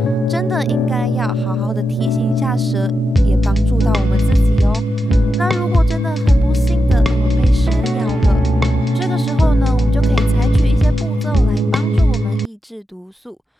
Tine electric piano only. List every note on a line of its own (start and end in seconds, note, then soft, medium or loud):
0.00 0.54 B2 medium
0.00 0.27 G#4 medium
0.04 0.55 A3 medium
0.04 0.55 D4 medium
0.04 0.56 C#5 medium
0.67 1.79 B2 medium
0.67 1.79 A3 medium
0.67 1.80 D4 medium
0.67 1.80 D5 loud
1.98 2.99 B2 medium
1.98 3.00 A3 medium
1.98 2.07 C#4 medium
1.98 3.01 E5 loud
2.07 3.04 D4 medium
3.15 3.66 A2 medium
3.15 3.66 G#3 medium
3.15 3.67 C#4 medium
3.15 3.67 B4 medium
3.78 4.90 A2 medium
3.78 4.91 G#3 medium
3.78 4.91 C#4 medium
3.78 4.92 B4 loud
5.08 6.10 A2 medium
5.08 6.11 G#3 medium
5.08 6.12 C#4 medium
5.08 6.12 B4 loud
6.27 6.78 B2 medium
6.27 6.78 A3 medium
6.27 6.79 D4 medium
6.27 6.79 C#5 medium
6.89 8.01 B2 medium
6.89 8.02 A3 medium
6.89 8.02 D4 medium
6.89 8.03 C#5 medium
8.22 9.23 B2 medium
8.22 9.24 A3 medium
8.22 9.24 C#4 medium
8.22 9.25 G#5 loud
9.39 9.89 A2 medium
9.39 9.90 G#3 medium
9.39 9.91 C#4 medium
9.39 9.91 B4 loud
10.00 11.13 A2 medium
10.00 11.13 G#3 medium
10.00 11.14 C#4 medium
10.00 11.14 B4 medium
11.33 12.34 A2 medium
11.33 12.35 G#3 medium
11.33 12.35 C#4 medium
11.33 12.36 G#4 loud